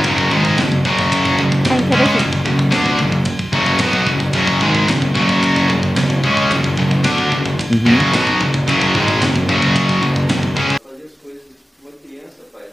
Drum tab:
RD |b---b---b---b---|b---b---b---b---|b---b---b---b---|b---b---b---b---|
SD |----o-------o---|----o-------o---|----o-------o---|----o-------o---|
BD |oooooooooooooooo|oooooooooooooooo|oooooooooooooooo|oooooooooooooooo|

RD |b---b---b---b---|
SD |----o-------o---|
BD |oooooooooooooooo|